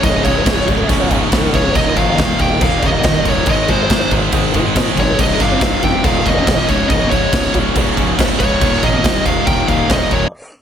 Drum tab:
CC |xxxxxxxx|xxxxxxxx|xxxxxxxx|xxxxxxxx|
SD |--o---o-|--o---o-|--o---o-|--o---o-|
BD |oooooooo|oooooooo|oooooooo|oooooooo|

CC |xxxxxxxx|xxxxxxxx|
SD |--o---o-|--o---o-|
BD |oooooooo|oooooooo|